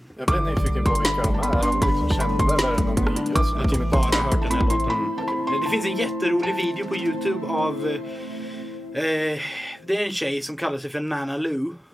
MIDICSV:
0, 0, Header, 1, 6, 480
1, 0, Start_track
1, 0, Key_signature, 0, "minor"
1, 0, Tempo, 384615
1, 348, Time_signature, 4, 2, 24, 8
1, 13424, End_track
2, 0, Start_track
2, 0, Title_t, "Felt piano"
2, 0, Program_c, 0, 0
2, 349, Note_on_c, 0, 86, 112
2, 1025, Note_off_c, 0, 86, 0
2, 1075, Note_on_c, 0, 84, 88
2, 1276, Note_off_c, 0, 84, 0
2, 1311, Note_on_c, 0, 83, 94
2, 1648, Note_off_c, 0, 83, 0
2, 1674, Note_on_c, 0, 81, 65
2, 1774, Note_off_c, 0, 81, 0
2, 1780, Note_on_c, 0, 83, 77
2, 1988, Note_off_c, 0, 83, 0
2, 2033, Note_on_c, 0, 84, 74
2, 2235, Note_off_c, 0, 84, 0
2, 2279, Note_on_c, 0, 83, 93
2, 2612, Note_off_c, 0, 83, 0
2, 2631, Note_on_c, 0, 81, 83
2, 2732, Note_off_c, 0, 81, 0
2, 2758, Note_on_c, 0, 83, 76
2, 2958, Note_off_c, 0, 83, 0
2, 2990, Note_on_c, 0, 84, 80
2, 3193, Note_off_c, 0, 84, 0
2, 3224, Note_on_c, 0, 83, 83
2, 4136, Note_off_c, 0, 83, 0
2, 4187, Note_on_c, 0, 86, 110
2, 4864, Note_off_c, 0, 86, 0
2, 4908, Note_on_c, 0, 84, 79
2, 5112, Note_off_c, 0, 84, 0
2, 5146, Note_on_c, 0, 83, 96
2, 5485, Note_off_c, 0, 83, 0
2, 5511, Note_on_c, 0, 81, 68
2, 5612, Note_off_c, 0, 81, 0
2, 5622, Note_on_c, 0, 83, 84
2, 5829, Note_off_c, 0, 83, 0
2, 5864, Note_on_c, 0, 84, 77
2, 6070, Note_off_c, 0, 84, 0
2, 6114, Note_on_c, 0, 83, 97
2, 6449, Note_off_c, 0, 83, 0
2, 6462, Note_on_c, 0, 81, 83
2, 6567, Note_off_c, 0, 81, 0
2, 6585, Note_on_c, 0, 83, 80
2, 6790, Note_off_c, 0, 83, 0
2, 6828, Note_on_c, 0, 84, 85
2, 7032, Note_off_c, 0, 84, 0
2, 7060, Note_on_c, 0, 81, 81
2, 7974, Note_off_c, 0, 81, 0
2, 8026, Note_on_c, 0, 81, 90
2, 9417, Note_off_c, 0, 81, 0
2, 13424, End_track
3, 0, Start_track
3, 0, Title_t, "Ambient pad"
3, 0, Program_c, 1, 92
3, 348, Note_on_c, 1, 59, 79
3, 348, Note_on_c, 1, 71, 95
3, 349, Note_on_c, 1, 55, 83
3, 349, Note_on_c, 1, 62, 78
3, 4149, Note_off_c, 1, 59, 0
3, 4149, Note_off_c, 1, 71, 0
3, 4150, Note_off_c, 1, 55, 0
3, 4150, Note_off_c, 1, 62, 0
3, 4188, Note_on_c, 1, 60, 78
3, 4188, Note_on_c, 1, 72, 94
3, 4189, Note_on_c, 1, 57, 83
3, 4189, Note_on_c, 1, 64, 81
3, 7990, Note_off_c, 1, 57, 0
3, 7990, Note_off_c, 1, 60, 0
3, 7990, Note_off_c, 1, 64, 0
3, 7990, Note_off_c, 1, 72, 0
3, 8028, Note_on_c, 1, 64, 77
3, 8028, Note_on_c, 1, 72, 95
3, 8029, Note_on_c, 1, 57, 84
3, 8029, Note_on_c, 1, 60, 75
3, 11998, Note_off_c, 1, 64, 0
3, 11998, Note_off_c, 1, 72, 0
3, 11999, Note_off_c, 1, 57, 0
3, 11999, Note_off_c, 1, 60, 0
3, 13424, End_track
4, 0, Start_track
4, 0, Title_t, "Synth keys"
4, 0, Program_c, 2, 88
4, 346, Note_on_c, 2, 50, 91
4, 560, Control_c, 2, 64, 127
4, 585, Note_on_c, 2, 55, 80
4, 814, Note_off_c, 2, 50, 0
4, 829, Note_on_c, 2, 50, 73
4, 1054, Note_off_c, 2, 50, 0
4, 1069, Note_on_c, 2, 50, 100
4, 1293, Note_off_c, 2, 50, 0
4, 1308, Note_on_c, 2, 50, 78
4, 1536, Note_off_c, 2, 55, 0
4, 1551, Note_on_c, 2, 55, 77
4, 1792, Note_on_c, 2, 59, 96
4, 2030, Note_on_c, 2, 62, 80
4, 2254, Note_off_c, 2, 50, 0
4, 2269, Note_on_c, 2, 50, 92
4, 2492, Note_off_c, 2, 55, 0
4, 2507, Note_on_c, 2, 55, 77
4, 2729, Note_off_c, 2, 50, 0
4, 2744, Note_on_c, 2, 50, 73
4, 2966, Note_off_c, 2, 50, 0
4, 2981, Note_on_c, 2, 50, 99
4, 2990, Note_off_c, 2, 59, 0
4, 3211, Note_off_c, 2, 50, 0
4, 3226, Note_on_c, 2, 50, 74
4, 3229, Note_off_c, 2, 62, 0
4, 3450, Note_off_c, 2, 55, 0
4, 3465, Note_on_c, 2, 55, 78
4, 3707, Note_on_c, 2, 59, 93
4, 3944, Note_on_c, 2, 62, 88
4, 4186, Note_off_c, 2, 62, 0
4, 4187, Note_off_c, 2, 50, 0
4, 4187, Note_off_c, 2, 55, 0
4, 4187, Note_off_c, 2, 59, 0
4, 4187, Note_on_c, 2, 52, 94
4, 4204, Control_c, 2, 64, 0
4, 4391, Control_c, 2, 64, 127
4, 4428, Note_on_c, 2, 57, 78
4, 4652, Note_off_c, 2, 52, 0
4, 4667, Note_on_c, 2, 52, 72
4, 4892, Note_off_c, 2, 52, 0
4, 4907, Note_on_c, 2, 52, 94
4, 5137, Note_off_c, 2, 52, 0
4, 5152, Note_on_c, 2, 52, 77
4, 5372, Note_off_c, 2, 57, 0
4, 5387, Note_on_c, 2, 57, 75
4, 5625, Note_on_c, 2, 60, 92
4, 5873, Note_on_c, 2, 64, 81
4, 6121, Control_c, 2, 64, 0
4, 6350, Note_off_c, 2, 52, 0
4, 6587, Note_off_c, 2, 57, 0
4, 6826, Note_off_c, 2, 60, 0
4, 7070, Note_off_c, 2, 64, 0
4, 13424, End_track
5, 0, Start_track
5, 0, Title_t, "808-style bass"
5, 0, Program_c, 3, 38
5, 348, Note_on_c, 3, 31, 107
5, 588, Note_on_c, 3, 33, 101
5, 607, Note_off_c, 3, 31, 0
5, 702, Note_off_c, 3, 33, 0
5, 707, Note_on_c, 3, 31, 101
5, 823, Note_off_c, 3, 31, 0
5, 829, Note_on_c, 3, 35, 107
5, 1059, Note_off_c, 3, 35, 0
5, 1068, Note_on_c, 3, 31, 104
5, 1529, Note_off_c, 3, 31, 0
5, 1549, Note_on_c, 3, 31, 104
5, 1894, Note_off_c, 3, 31, 0
5, 1908, Note_on_c, 3, 31, 105
5, 2253, Note_off_c, 3, 31, 0
5, 2268, Note_on_c, 3, 31, 111
5, 2508, Note_on_c, 3, 38, 104
5, 2527, Note_off_c, 3, 31, 0
5, 2622, Note_off_c, 3, 38, 0
5, 2627, Note_on_c, 3, 31, 100
5, 2973, Note_off_c, 3, 31, 0
5, 2988, Note_on_c, 3, 31, 109
5, 3449, Note_off_c, 3, 31, 0
5, 3469, Note_on_c, 3, 31, 105
5, 3699, Note_off_c, 3, 31, 0
5, 3708, Note_on_c, 3, 31, 106
5, 3938, Note_off_c, 3, 31, 0
5, 4187, Note_on_c, 3, 33, 110
5, 4533, Note_off_c, 3, 33, 0
5, 4547, Note_on_c, 3, 33, 100
5, 4663, Note_off_c, 3, 33, 0
5, 4669, Note_on_c, 3, 33, 111
5, 4899, Note_off_c, 3, 33, 0
5, 4908, Note_on_c, 3, 33, 106
5, 5369, Note_off_c, 3, 33, 0
5, 5389, Note_on_c, 3, 33, 106
5, 5734, Note_off_c, 3, 33, 0
5, 5748, Note_on_c, 3, 33, 105
5, 6093, Note_off_c, 3, 33, 0
5, 13424, End_track
6, 0, Start_track
6, 0, Title_t, "Drums"
6, 348, Note_on_c, 9, 36, 107
6, 348, Note_on_c, 9, 42, 79
6, 472, Note_off_c, 9, 42, 0
6, 473, Note_off_c, 9, 36, 0
6, 707, Note_on_c, 9, 36, 89
6, 828, Note_on_c, 9, 42, 72
6, 832, Note_off_c, 9, 36, 0
6, 953, Note_off_c, 9, 42, 0
6, 1068, Note_on_c, 9, 36, 100
6, 1068, Note_on_c, 9, 42, 47
6, 1188, Note_off_c, 9, 42, 0
6, 1188, Note_on_c, 9, 42, 80
6, 1193, Note_off_c, 9, 36, 0
6, 1307, Note_off_c, 9, 42, 0
6, 1307, Note_on_c, 9, 42, 86
6, 1308, Note_on_c, 9, 38, 121
6, 1432, Note_off_c, 9, 42, 0
6, 1433, Note_off_c, 9, 38, 0
6, 1547, Note_on_c, 9, 42, 79
6, 1549, Note_on_c, 9, 36, 99
6, 1672, Note_off_c, 9, 42, 0
6, 1674, Note_off_c, 9, 36, 0
6, 1788, Note_on_c, 9, 42, 83
6, 1908, Note_on_c, 9, 36, 98
6, 1912, Note_off_c, 9, 42, 0
6, 2028, Note_on_c, 9, 42, 81
6, 2033, Note_off_c, 9, 36, 0
6, 2149, Note_off_c, 9, 42, 0
6, 2149, Note_on_c, 9, 42, 45
6, 2268, Note_off_c, 9, 42, 0
6, 2268, Note_on_c, 9, 36, 111
6, 2268, Note_on_c, 9, 42, 77
6, 2393, Note_off_c, 9, 36, 0
6, 2393, Note_off_c, 9, 42, 0
6, 2627, Note_on_c, 9, 36, 86
6, 2748, Note_on_c, 9, 42, 74
6, 2752, Note_off_c, 9, 36, 0
6, 2873, Note_off_c, 9, 42, 0
6, 2986, Note_on_c, 9, 46, 57
6, 2988, Note_on_c, 9, 36, 101
6, 2988, Note_on_c, 9, 42, 48
6, 3108, Note_off_c, 9, 42, 0
6, 3108, Note_on_c, 9, 42, 80
6, 3111, Note_off_c, 9, 46, 0
6, 3113, Note_off_c, 9, 36, 0
6, 3229, Note_off_c, 9, 42, 0
6, 3229, Note_on_c, 9, 42, 84
6, 3230, Note_on_c, 9, 38, 127
6, 3354, Note_off_c, 9, 42, 0
6, 3355, Note_off_c, 9, 38, 0
6, 3468, Note_on_c, 9, 42, 81
6, 3469, Note_on_c, 9, 36, 98
6, 3593, Note_off_c, 9, 42, 0
6, 3594, Note_off_c, 9, 36, 0
6, 3707, Note_on_c, 9, 36, 96
6, 3708, Note_on_c, 9, 42, 89
6, 3827, Note_on_c, 9, 37, 97
6, 3832, Note_off_c, 9, 36, 0
6, 3833, Note_off_c, 9, 42, 0
6, 3948, Note_on_c, 9, 42, 80
6, 3952, Note_off_c, 9, 37, 0
6, 4068, Note_off_c, 9, 42, 0
6, 4068, Note_on_c, 9, 42, 47
6, 4188, Note_off_c, 9, 42, 0
6, 4188, Note_on_c, 9, 36, 110
6, 4188, Note_on_c, 9, 42, 83
6, 4312, Note_off_c, 9, 36, 0
6, 4313, Note_off_c, 9, 42, 0
6, 4547, Note_on_c, 9, 36, 85
6, 4667, Note_on_c, 9, 42, 75
6, 4672, Note_off_c, 9, 36, 0
6, 4792, Note_off_c, 9, 42, 0
6, 4907, Note_on_c, 9, 42, 49
6, 4908, Note_on_c, 9, 36, 104
6, 5027, Note_off_c, 9, 42, 0
6, 5027, Note_on_c, 9, 42, 77
6, 5033, Note_off_c, 9, 36, 0
6, 5147, Note_off_c, 9, 42, 0
6, 5147, Note_on_c, 9, 42, 83
6, 5148, Note_on_c, 9, 38, 126
6, 5272, Note_off_c, 9, 42, 0
6, 5273, Note_off_c, 9, 38, 0
6, 5386, Note_on_c, 9, 42, 79
6, 5389, Note_on_c, 9, 36, 101
6, 5511, Note_off_c, 9, 42, 0
6, 5513, Note_off_c, 9, 36, 0
6, 5626, Note_on_c, 9, 42, 89
6, 5748, Note_on_c, 9, 36, 95
6, 5751, Note_off_c, 9, 42, 0
6, 5866, Note_on_c, 9, 42, 78
6, 5872, Note_off_c, 9, 36, 0
6, 5987, Note_off_c, 9, 42, 0
6, 5987, Note_on_c, 9, 42, 45
6, 6112, Note_off_c, 9, 42, 0
6, 13424, End_track
0, 0, End_of_file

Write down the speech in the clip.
Jag blev nyfiken på vilka de är. Är de liksom kända eller är det någon nya som Jag har kommit typ bara hört den här låten. Mm. Okej. Eh, Det finns en jätterolig video på Youtube av... Eh, det är en tjej som kallar sig för Nana Lou